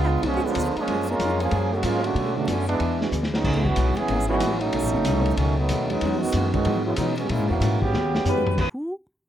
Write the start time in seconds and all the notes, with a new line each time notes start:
Already playing: C#2 C#3 G#3 B3 D4 F4
0.22 B1 C#3 F3 G#3 B3 C#4 D4, ride
0.26 F4
0.44 D3 F3 G#3 B3 C#4 D4 F4
0.55 D2 C#3 B3 D4 F4, hi-hat pedal, ride
0.76 F3 G#3 A#3 C#4, muted upright bass stroke, ride
0.87 F#2 F#3 A#3 F4, ride
0.91 G#4
1.08 G#3 C#4 F4 A#4
1.19 F2 F#3 A#3 F4 G#4, hi-hat pedal, ride
1.40 F3 A#3 C#4 G#4, ride
1.51 F#2 F#3 A#3 F4 G#4, ride
1.74 C#3 G#3 A#3 F#4
1.83 G#2 F#3 G#3 A#3 C#4 F4 G#4, hi-hat pedal, ride
2.04 D3 A3 C#4 F#4, ride
2.15 B2 B3 D4 A4 C#5, ride
2.36 C#3 D3 F#3 A3 B3 C#4 D4 F#4
2.47 F#2 D3 F#3 A3 B3 C#4 D4 A4 C#5, hi-hat pedal, ride
2.68 E3 G#3 B3 D4, ride
2.80 E2 E3 B3 D4, ride
2.84 G#4
3.01 E3 G#3 B3 D4 F#4, snare
3.11 D2 E3 B3 D4 G#4, hi-hat pedal
3.23 snare
3.32 G#3 B3 C#4 D#4, snare
3.44 C#2 A2 G#3 C#4 D#4, kick, crash
3.64 E3 B3 C#4 F#4, kick
3.76 B1 A2 G#3 C#4 D#4, hi-hat pedal, ride
3.96 E3 B3 C#4 G#4, muted upright bass stroke, ride
4.08 G#1 A2 G#3 C#4, ride
4.12 D#4
4.29 E3 G#3 B3 C#4 D#4 F#4
4.40 A1 A2 G#3 C#4 D#4, hi-hat pedal, ride
4.61 F#3 A3 C#4 D#4, ride
4.73 B1 B2 A3 D#4, ride
4.77 G#4
4.83 A1
4.94 F#1
5.04 C2 B2 A3 D#4 G#4, hi-hat pedal, ride
5.26 ride
5.37 C#2 B2 D#3 F#3 A3 C#4 D#4, ride
5.41 G#4
5.58 D#3 F#3 A3 B3
5.69 D#2 B2 A3 D#4 G#4, hi-hat pedal, ride
5.89 F#3 G#3 B3 C#4 D#4, ride
6.01 E2 E3 G#3 C#4, ride
6.05 D#4
6.21 D#3 G#3 B3 F#4
6.32 F#2 E3 G#3, hi-hat pedal, ride
6.36 C#4 D#4
6.53 D#3 F#3 G#3 B3 C#4 D#4 F#4, kick, ride
6.65 G#2 E3 G#3, ride
6.69 C#4 D#4
6.86 F#3 G#3 B3 E4
6.96 B2 E3 F#3 G#3 B3 D#4, hi-hat pedal, ride
7.01 C#4 D#4
7.18 F#3 G#3 B3 C#4, ride
7.29 A#2 G#3 A#3 C#4 E4, ride
7.33 E4
7.39 G#2
7.49 E2 E3 A#3 C#4 F#4
7.60 G#2 A#2 G#3, hi-hat pedal, ride
7.64 C#4 E4
7.81 C#3 B3 F#4 G4, kick
7.94 D#2 D#3 B3 C#4 G4, snare
8.15 snare
8.25 F#2 D#3 B3 C#4 D#4 F#4 G4 B4, floor tom, hi-hat pedal
8.47 floor tom
8.57 D#2 G#3 B3 F#4 A#4 B4, kick, crash